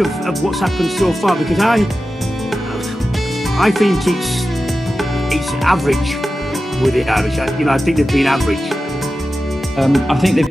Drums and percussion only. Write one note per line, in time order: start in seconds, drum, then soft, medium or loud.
0.05 cross-stick medium
0.05 cabasa soft
0.22 cabasa soft
0.36 cabasa medium
0.53 cabasa soft
0.53 low woodblock medium
0.66 kick loud
0.66 cabasa soft
0.83 high bongo medium
0.83 cabasa soft
0.97 cabasa medium
0.97 low woodblock medium
1.15 high bongo soft
1.15 cabasa soft
1.28 cross-stick loud
1.28 cabasa soft
1.59 high bongo medium
1.59 cabasa medium
1.59 low woodblock medium
1.77 cabasa soft
1.90 kick loud
1.90 cabasa soft
2.21 low conga loud
2.21 cabasa medium
2.39 cabasa soft
2.52 cross-stick loud
2.52 cabasa soft
2.83 cabasa medium
3.00 low conga loud
3.00 cabasa soft
3.14 kick loud
3.14 cabasa soft
3.31 high bongo medium
3.31 cabasa soft
3.44 low conga medium
3.44 cabasa medium
3.44 low woodblock medium
3.63 cabasa soft
3.76 cross-stick loud
3.76 cabasa soft
3.94 cabasa soft
4.07 cross-stick soft
4.07 high bongo medium
4.07 cabasa medium
4.07 low woodblock medium
4.25 cabasa soft
4.38 cabasa soft
4.55 cabasa soft
4.69 kick loud
4.69 cabasa medium
4.86 low conga loud
4.86 cabasa soft
4.99 cross-stick loud
4.99 cabasa soft
5.30 cabasa medium
5.48 cabasa soft
5.48 low woodblock medium
5.61 kick loud
5.61 cabasa soft
5.79 high bongo medium
5.79 cabasa soft
5.93 cabasa medium
5.93 low woodblock medium
6.10 high bongo soft
6.10 cabasa soft
6.24 cross-stick loud
6.24 cabasa soft
6.55 high bongo medium
6.55 cabasa medium
6.55 low woodblock medium
6.72 cabasa soft
6.85 kick loud
6.85 cabasa medium
7.16 low conga loud
7.16 cabasa medium
7.34 cabasa soft
7.48 cross-stick loud
7.48 cabasa soft
7.79 cabasa medium
7.96 low conga loud
7.96 cabasa soft
8.09 kick loud
8.09 cabasa soft
8.26 high bongo soft
8.26 high conga soft
8.26 cabasa soft
8.40 low conga medium
8.40 cabasa medium
8.40 low woodblock medium
8.58 cabasa soft
8.71 cross-stick loud
8.71 cabasa soft
8.89 cabasa soft
9.01 cross-stick soft
9.01 high bongo medium
9.01 high conga medium
9.01 cabasa medium
9.01 low woodblock medium
9.19 cabasa soft
9.33 cabasa medium
9.51 cabasa soft
9.63 kick loud
9.63 cabasa medium
9.81 low conga medium
9.81 cabasa soft
9.95 cross-stick loud
9.95 cabasa soft
10.25 low conga medium
10.25 cabasa medium
10.43 cabasa soft
10.43 low woodblock medium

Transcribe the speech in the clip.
of, of what's happened so far? Because I I think it's it's average with the Irish. You know, I think they've been average. Um, I think they've